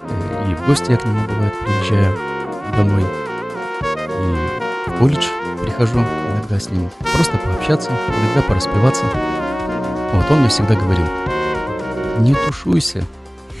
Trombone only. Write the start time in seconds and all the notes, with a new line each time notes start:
0.30 A#3
0.86 A3
1.37 A3
1.92 A#3
2.45 A#3
3.01 A#3
3.54 A#3
4.07 A#3
4.59 A#3
5.12 A3
5.68 A3
6.22 A#3
6.76 A#3
7.02 A#3
8.09 C#4
9.14 D#4
10.20 C#4
11.28 D#4
12.34 C#4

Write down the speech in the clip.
И в гости я к нему бывает приезжаю домой. И в колледж прихожу иногда с ним просто пообщаться, иногда пораспеваться. Вот он мне всегда говорил, не тушуйся,